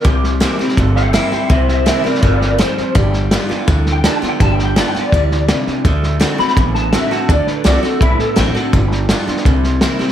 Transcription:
<<
  \new Staff \with { instrumentName = "Clean electric guitar" } { \time 4/4 \key g \mixolydian \tempo 4 = 166 g'2 r8 <e'' g''>8 <e'' g''>8 <e'' g''>8 | <c'' e''>8 <c'' e''>8 <c'' e''>8 <bes' d''>8 <bes' d''>8 <bes' d''>8 c''4 | r2 \tuplet 3/2 { r4 g''8 a''8 g''8 g''8 } | \tuplet 3/2 { a''8 g''8 g''8 a''8 g''8 d''8~ } d''4. r8 |
r4. b''8 r8 a''8 e''8 a''8 | d''8 b'8 d''8 a'8 e'8 a'8 d'8 d'8~ | d'2~ d'8 r4. | }
  \new Staff \with { instrumentName = "Steel-string acoustic guitar" } { \time 4/4 \key g \mixolydian << { r4 <e bes c' e'>8 <c' e'>8 r4 <e bes c' e'>8 <c' e'>8 | r4 <e bes c' e'>8 <c' e'>8 r2 | r4 <g b f'>8 <b f'>8 r4 <g b f'>8 <b f'>8 | r4 <g b f'>8 <b f'>8 r2 |
r4 <d a c' fis'>8 <c' fis'>8 r4 <d a c' fis'>8 <c' fis'>8 | r4 <d a c' fis'>8 <c' fis'>8 r4 <d a c' fis'>8 <c' fis'>8 | r4 <g b f'>8 <b f'>8 r4 <e bes c' e'>8 <c' e'>8 | } \\ { c2 g,2 | c2 e4 f4 | g2 d2 | g2 g4 c4 |
d2 a,2 | d2 a,2 | g2 c2 | } >> }
  \new Staff \with { instrumentName = "Clean electric guitar" } { \clef bass \time 4/4 \key g \mixolydian <c g>4 <c g>8 <c g>8 <c a>4 <c g>8 <c g>8 | <c g>4 <c g>8 <c g>8 <c a>4 <c g>8 <c g>8 | <g, d>4 <g, d>8 <g, d>8 <g, e>4 <g, d>8 <g, d>8 | <g, d>4 <g, d>8 <g, d>8 <g, e>4 <g, d>8 <g, d>8 |
<d a>4 <d a>8 <d a>8 <d b>4 <d a>8 <d a>8 | <d a>4 <d a>8 <d a>8 <d b>4 <d a>8 <d a>8 | <g, d>4 <g, d>8 <g, d>8 <c g>4 <c g>8 <c g>8 | }
  \new Staff \with { instrumentName = "Upright bass" } { \clef bass \time 4/4 \key g \mixolydian c,4. r8 g,,4. r8 | c,4. r8 g,,4. r8 | g,,4. r8 d,4. r8 | g,,4. r8 d,4. r8 |
d,4. r8 a,,4. r8 | d,8 r8 c,8 r8 b,,8 r8 a,,8 r8 | g,,4. r8 c,4. r8 | }
  \new DrumStaff \with { instrumentName = "Drums" } \drummode { \time 4/4 <bd sn>8 sn8 <hhp sn>8 sn16 sn16 <bd sn>8 sn8 <hhp sn>8 sn8 | <bd sn>8 sn8 <hhp sn>8 sn16 sn16 <bd sn>8 sn8 <hhp sn>8 sn8 | <bd sn>8 sn8 <hhp sn>8 sn8 <bd sn>8 sn8 <hhp sn>8 sn8 | <bd sn>8 sn8 <hhp sn>8 sn8 <bd sn>8 sn8 <hhp sn>8 sn8 |
<bd sn>8 sn8 <hhp sn>8 sn16 sn16 <bd sn>8 sn8 <hhp sn>8 sn8 | <bd sn>8 sn8 <hhp sn>8 sn8 <bd sn>8 sn8 <hhp sn>8 sn8 | <bd sn>8 sn8 <hhp sn>8 sn16 sn16 <bd sn>8 sn8 <hhp sn>8 sn16 sn16 | }
>>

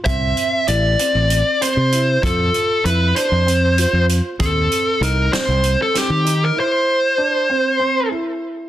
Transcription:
<<
  \new Staff \with { instrumentName = "Lead electric guitar" } { \time 7/8 \key c \major \tempo 4 = 97 e''4 d''4. c''4 | a'4 b'8 c''4. r8 | a'4 bes'8 c''8. a'16 g'8. bes'16 | c''2~ c''8 r4 | }
  \new Staff \with { instrumentName = "Grand piano" } { \time 7/8 \key c \major c'4 e'8 c'4 c'8 e'8 | f'4 e'8 d'8 c'8 f'4 | c'4 ees'8 c'4 c'8 ees'8 | e'4 d'8 c'8 c'8 e'4 | }
  \new Staff \with { instrumentName = "Fingered electric bass" } { \clef bass \time 7/8 \key c \major c,8 r8 a,,8 r16 a,,8 r8 c8. | f,8 r8 f,8 r16 f,4 f,8 r16 | ees,8 r8 c,8 r16 c,8 r8 ees8. | r2. r8 | }
  \new DrumStaff \with { instrumentName = "Drums" } \drummode { \time 7/8 <hh bd>8 hh8 hh8 hh8 hh8 hh8 hh8 | <hh bd>8 hh8 hh8 hh8 hh8 hh8 hh8 | <hh bd>8 hh8 hh8 <hh sn>8 hh8 <hh sn>8 hh8 | r4. r4 r4 | }
>>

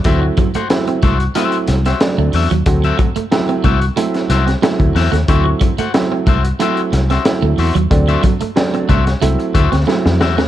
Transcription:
<<
  \new Staff \with { instrumentName = "Clean electric guitar" } { \time 4/4 \key d \mixolydian \tempo 4 = 92 <fis' c'' e''>16 r8 <fis' c'' fis''>16 r8 <fis' c'' e''>16 r16 <fis' c'' e''>16 r8 <fis' c'' e''>16 r8 <fis' c'' e''>16 r16 | r16 <fis' c'' e''>16 r4 <fis' c'' e''>16 r8. <fis' c'' e''>16 r8. <fis' c'' e''>16 r16 | <fis' c'' e''>16 r8 <fis' c'' fis''>16 r8 <fis' c'' e''>16 r16 <fis' c'' e''>16 r8 <fis' c'' e''>16 r8 <fis' c'' e''>16 r16 | r16 <fis' c'' e''>16 r4 <fis' c'' e''>16 r8. <fis' c'' e''>16 r8. <fis' c'' e''>16 r16 | }
  \new Staff \with { instrumentName = "Upright piano" } { \time 4/4 \key d \mixolydian <fis a c' e'>8 r8 <fis a c' e'>8 r8 <fis a c' e'>8 r8 <fis a c' d'>8 r8 | <fis a c' fis'>8 r8 <fis a c' e'>8 r8 <fis a c' e'>8 r8 <fis a c' e'>8 r8 | <fis a c' e'>8 r8 <fis a c' e'>8 r8 <fis a c' e'>8 r8 <fis a c' e'>8 r8 | <fis a c' d'>8 r8 <fis a c' d'>8 r8 <fis a c' e'>8 r8 <fis a c' e'>8 r8 | }
  \new Staff \with { instrumentName = "Clean electric guitar" } { \time 4/4 \key d \mixolydian r8 fis16 a16 r16 c'16 a16 r16 a16 r8 c'16 r16 a16 r16 fis16 | r8 fis16 a16 r16 c'16 a16 r16 a16 r8 c'16 a16 r8 a16 | r8 fis16 a16 r16 c'16 a16 r16 a16 r8 c'16 r16 a16 r16 fis16 | r8 fis16 a16 r16 c'16 a16 r16 a16 r8 c'16 a16 r8 a16 | }
  \new Staff \with { instrumentName = "Fingered electric bass" } { \clef bass \time 4/4 \key d \mixolydian d,8 r4 c,8 r8 c,8 r16 d,16 e,16 ees,16 | d,8 r4 c,8 r8 c,8 r16 d,16 e,16 ees,16 | d,8 r4 c,8 r8 c,8 r16 d,16 e,16 ees,16 | d,8 r4 c,8 c,16 r16 d,16 d,16 r16 f,16 e,16 ees,16 | }
  \new DrumStaff \with { instrumentName = "Drums" } \drummode { \time 4/4 <hh bd>8 <hh bd>16 hh16 <hh sn>16 hh16 <hh bd>16 hh16 hh16 hh16 <hh sn>16 <hh sn>16 <hh sn>8 hho16 hh16 | <hh bd>16 hh16 <hh bd>16 hh16 <hh sn>16 hh16 <hh bd>16 hh16 hh16 <hh sn>16 <hh sn>16 <hh sn>16 <hh sn>16 <hh bd>16 <hho sn>16 <hh sn>16 | <hh bd>8 <hh bd>16 hh16 <hh sn>8 <hh bd>16 hh16 hh16 hh16 <hh sn>16 <hh sn>16 <hh sn>8 hho16 hh16 | <hh bd>16 hh16 <hh bd>16 hh16 <hh sn>16 hh16 <hh bd>16 <hh sn>16 hh16 hh16 <hh bd>16 <hh sn>16 sn16 sn16 sn16 sn16 | }
>>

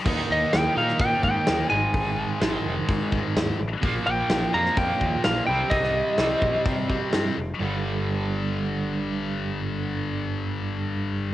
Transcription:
<<
  \new Staff \with { instrumentName = "Lead electric guitar" } { \time 4/4 \key g \phrygian \tempo 4 = 127 r8 ees''8 g''8 f''8 g''8 g''4 aes''8~ | aes''2~ aes''8 r4. | r8 g''4 bes''8 g''4 f''8 g''8 | ees''2 r2 |
r1 | r1 | }
  \new Staff \with { instrumentName = "Distorted electric guitar" } { \clef bass \time 4/4 \key g \phrygian <ees bes ees'>4. <ees bes ees'>4. <ees bes ees'>8 <aes, ees aes>8~ | <aes, ees aes>4 <aes, ees aes>4. <aes, ees aes>4 r8 | <bes, f bes>4. <bes, f bes>4. <bes, f bes>8 <c g c'>8~ | <c g c'>4 <c g c'>4. <c g c'>4 r8 |
<g, d g>1~ | <g, d g>1 | }
  \new Staff \with { instrumentName = "Overdriven electric guitar" } { \clef bass \time 4/4 \key g \phrygian <ees bes ees'>4. <ees bes ees'>2 <aes, ees aes>8~ | <aes, ees aes>4 <aes, ees aes>2~ <aes, ees aes>8 r8 | <bes, f bes>4. <bes, f bes>2 <c g c'>8~ | <c g c'>4 <c g c'>2~ <c g c'>8 r8 |
<g, d g>1~ | <g, d g>1 | }
  \new Staff \with { instrumentName = "Picked electric bass" } { \clef bass \time 4/4 \key g \phrygian ees,8 ees,8 ees,8 bes,8 bes,8 aes,8 ees,8 aes,,8 | aes,,4 aes,,8 f,,8 aes,4 ees,8 a,,8 | bes,,8 bes,,8 bes,,8 f,8 f,8 ees,8 bes,,8 c,8 | c,4 c,8 bes,,8 c4 g,8 f,,8 |
g,,1~ | g,,1 | }
  \new DrumStaff \with { instrumentName = "Drums" } \drummode { \time 4/4 <cymc bd>16 sn8. <hho sn>8. sn16 <hho bd>8 bd8 <hho sn>4 | <hho bd>4 <hho sn>4 <hho bd>8 bd8 <hho sn>4 | <hho bd>4 <hho sn>8. sn16 <hho bd>8 bd8 <hho sn>4 | <hho bd>16 sn8. <hho sn>8 bd8 <hho bd>8 bd8 <hho sn>4 |
r4 r4 r4 r4 | r4 r4 r4 r4 | }
>>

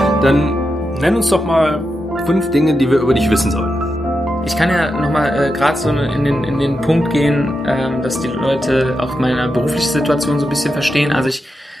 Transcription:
<<
  \new Staff \with { instrumentName = "Grand piano" } { \time 6/8 \key d \minor \tempo 4. = 43 << { <d'' a'' d'''>4. r8 <f'' c''' f''' a'''>4 | r2 <f'' c''' e''' a'''>4 | r2. | r2. | } \\ { r2. | f''16 e'''16 d'''16 e'''16 f''16 c'''16 f''16 e'''16 c'''16 f''16 e'''16 c'''16 | e''16 d'''16 c'''16 d'''16 e''16 bes''16 e''16 d'''16 bes''16 e''16 d'''16 bes''16 | ees''16 d'''16 c'''16 d'''16 ees''16 bes''16 ees''16 d'''16 bes''16 ees''16 d'''16 bes''16 | } >> }
  \new Staff \with { instrumentName = "Grand piano" } { \clef bass \time 6/8 \key d \minor d,16 f'16 c'16 f16 f'16 f16 e16 f16 f'16 f16 c'16 f16 | d,8 f8 c'8. r16 c'8 f8 | bes,,8 e8 bes8 d'8 bes8 e8 | c,8 ees8 bes8 d'8 bes8 ees8 | }
>>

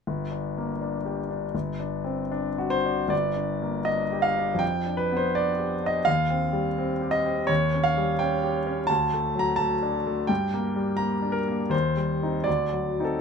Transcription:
\new Staff \with { instrumentName = "Grand piano" } { \time 2/4 \key g \minor \tempo 4 = 83 << { r2 | r4. c''8 | d''4 ees''8 f''8 | g''8 b'16 c''16 d''8. ees''16 |
f''4. ees''8 | des''8 f''8 g''4 | a''8. bes''16 a''4 | g''4 bes''8 bes'8 |
c''4 d''8. a'16 | } \\ { \tuplet 3/2 { g,,8 d'8 bes8 d'8 g'8 d'8 } | \tuplet 3/2 { g,,8 d'8 c'8 d'8 fis'8 d'8 } | \tuplet 3/2 { g,,8 d'8 bes8 d'8 g'8 d'8 } | \tuplet 3/2 { f,8 d'8 b8 d'8 g'8 d'8 } |
\tuplet 3/2 { ees,8 c'8 g8 c'8 g'8 c'8 } | \tuplet 3/2 { ees,8 des'8 g8 des'8 g'8 des'8 } | \tuplet 3/2 { d,8 a8 fis8 a8 d'8 a8 } | \tuplet 3/2 { g,8 bes8 g8 bes8 d'8 bes8 } |
\tuplet 3/2 { ees,8 g8 <c' ees'>8 d,8 fis8 <c' ees'>8 } | } >> }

